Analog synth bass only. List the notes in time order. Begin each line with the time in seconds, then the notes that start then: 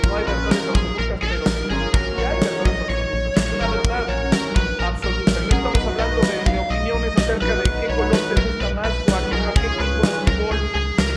0.04 A#1
0.27 A#1
0.75 A#1
0.99 A#1
1.23 A#1
1.46 A#1
1.70 G#1
1.94 A#1
2.18 A#1
2.65 A#1
2.89 A#1
3.13 A#1
3.37 A#1
3.61 G#1
3.85 A#1
4.08 A#1
4.56 A#1
4.80 A#1
5.04 A#1
5.27 A#1
5.51 A#1
5.75 B1
5.99 B1
6.46 B1
6.70 B1
6.94 B1
7.18 B1
7.41 A#1
7.65 B1
7.89 B1
8.37 B1
8.61 B1
8.85 B1
9.08 B1
9.32 B1
9.56 C#2
9.80 C#2
10.27 C#2
10.51 C#2
10.75 C#2
10.98 C#2